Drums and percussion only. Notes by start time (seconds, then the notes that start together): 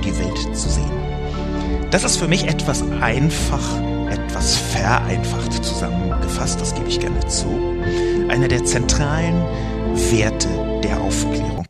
0.65 taiko
1.67 taiko
2.70 taiko
3.38 taiko
4.40 taiko
5.43 taiko
6.11 taiko
6.45 taiko mid
6.80 taiko mid
7.13 taiko
7.48 taiko mid
7.81 taiko low-mid
8.16 taiko high
8.50 taiko low
8.84 taiko
9.18 taiko mid
9.52 taiko mid
9.86 taiko
10.20 taiko mid
10.89 taiko